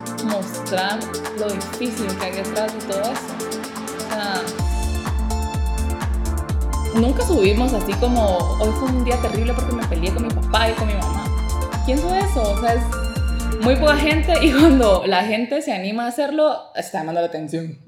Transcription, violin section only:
4.59 5.21 A5 loud
5.30 5.92 A5 loud
6.73 7.16 C6 medium
7.21 7.83 A5 loud
7.92 8.35 G5 medium
8.40 9.02 C6 loud
9.11 9.73 D6 loud
10.54 10.97 E6 medium
11.02 11.64 C6 loud
11.73 12.16 A5 medium
12.21 12.83 D6 loud
12.92 13.54 F6 loud
14.35 14.78 F6 medium
14.83 15.00 D6 loud

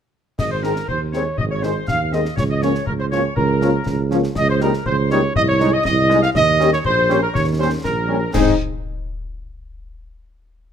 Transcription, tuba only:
0.39 0.80 G#1 medium
0.88 1.30 D#2 medium
1.38 1.79 G#1 medium
1.88 2.29 D#2 medium
2.37 2.79 C#2 medium
2.87 3.28 C#2 medium
3.37 3.78 C#2 medium
3.86 4.28 C#2 medium
4.36 4.78 C#2 medium
4.86 5.28 C#2 medium
5.36 5.77 C2 medium
5.86 6.27 C2 medium
6.35 6.77 D#2 medium
6.85 7.27 A#1 medium
7.35 7.76 D#2 medium
7.85 8.26 A#1 medium
8.35 8.55 G#2 medium

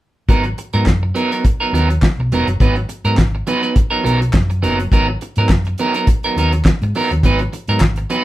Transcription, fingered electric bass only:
0.29 0.52 G#1 medium
0.74 0.84 G#2 medium
0.87 1.10 F#2 medium
1.73 1.97 D#2 medium
2.19 2.29 B1 medium
2.31 2.45 E1 medium
2.48 2.58 F#1 medium
2.60 2.84 G#1 medium
3.05 3.15 G#2 medium
3.18 3.41 G#1 medium
4.05 4.28 B1 medium
4.34 4.64 F#2 medium
4.62 4.86 F#1 medium
4.92 5.15 G#1 loud
5.37 5.50 G#2 medium
5.50 5.73 F#2 medium
6.36 6.60 D#2 medium
6.82 6.92 G#2 medium
7.11 7.21 D#2 medium
7.23 7.47 G#1 loud
7.68 7.79 G#2 medium
7.81 8.04 G#1 medium

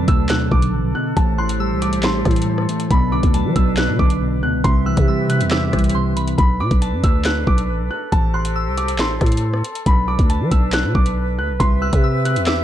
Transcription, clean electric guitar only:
0.00 0.50 D3 medium
0.00 0.94 F#3 medium
0.08 0.29 B2 medium
0.30 0.72 B2 loud
0.52 1.17 D3 medium
0.73 0.93 B2 medium
0.95 1.16 B2 medium
1.17 1.81 A2 loud
1.39 2.24 E3 medium
1.60 2.69 G3 medium
1.82 2.02 A2 medium
2.03 2.46 A2 loud
2.25 2.90 E3 medium
2.47 2.68 A2 medium
2.69 2.90 A2 medium
2.91 3.54 B2 medium
3.12 3.33 D3 medium
3.34 3.99 F#3 medium
3.56 3.76 B2 medium
3.77 4.20 B2 medium
3.99 4.64 D3 medium
4.21 4.42 B2 medium
4.43 4.65 B2 medium
4.65 5.29 C3 loud
4.86 5.72 E3 medium
5.08 6.17 G3 medium
5.30 5.50 C3 medium
5.51 5.94 C3 medium
5.73 6.38 E3 medium
5.95 6.15 C3 medium
6.16 6.38 C3 medium

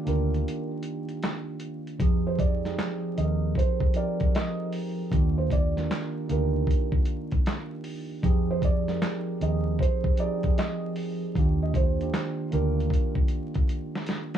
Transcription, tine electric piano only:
0.00 2.02 D#3 medium
0.00 0.05 A#3 medium
0.00 0.06 D4 medium
0.00 0.07 F4 medium
0.00 0.07 G4 loud
0.04 1.55 A#3 medium
0.04 1.55 D4 medium
0.04 1.55 D#4 medium
0.04 1.56 F4 medium
0.04 1.56 G4 medium
1.99 2.60 F3 medium
1.99 2.60 C4 medium
1.99 2.60 D#4 medium
1.99 2.61 G4 medium
1.99 2.61 G#4 loud
2.64 3.14 F3 medium
2.64 3.15 C4 medium
2.64 3.15 D#4 medium
2.64 3.16 G4 medium
2.64 3.16 G#4 medium
3.16 3.91 F3 medium
3.16 3.91 C4 medium
3.16 3.92 D#4 medium
3.16 3.92 G4 medium
3.16 3.26 A4 medium
3.25 3.96 A#4 medium
3.94 5.07 F3 medium
3.94 5.07 C4 medium
3.94 5.08 D#4 medium
3.94 5.08 G4 medium
3.94 5.08 A#4 loud
5.11 5.71 D#3 medium
5.11 5.72 A#3 medium
5.11 5.72 D4 medium
5.11 5.73 F4 medium
5.11 5.73 G4 loud
5.77 6.27 D#3 medium
5.77 6.27 A#3 medium
5.77 6.27 D4 medium
5.77 6.28 F4 medium
5.77 6.28 A#4 medium
6.28 7.78 A#3 medium
6.28 7.79 D4 medium
6.28 7.78 D#4 medium
6.28 7.79 F4 medium
6.28 7.80 G4 medium
8.22 8.83 F3 loud
8.22 8.83 C4 medium
8.22 8.84 D#4 medium
8.22 8.84 G4 medium
8.22 8.84 G#4 loud
8.87 9.38 F3 medium
8.87 9.38 C4 medium
8.87 9.38 D#4 medium
8.87 9.39 G4 medium
8.87 9.39 A#4 medium
9.40 10.15 F3 medium
9.40 10.16 C4 medium
9.40 10.16 D#4 medium
9.40 10.16 G4 medium
9.40 10.17 G#4 medium
10.18 11.30 F3 medium
10.18 11.31 C4 medium
10.18 11.31 D#4 medium
10.18 11.31 G4 medium
10.18 11.32 G#4 loud
11.36 11.96 D#3 medium
11.36 11.96 A#3 medium
11.36 11.96 D4 medium
11.36 11.97 F4 medium
11.36 11.97 G4 loud
11.99 12.50 D#3 medium
11.99 12.50 A#3 medium
11.99 12.50 D4 medium
11.99 12.51 F4 medium
11.99 12.51 G4 medium
12.51 14.02 A#3 medium
12.51 14.02 D4 medium
12.51 14.01 D#4 medium
12.51 14.02 F4 medium
12.51 14.03 G4 medium

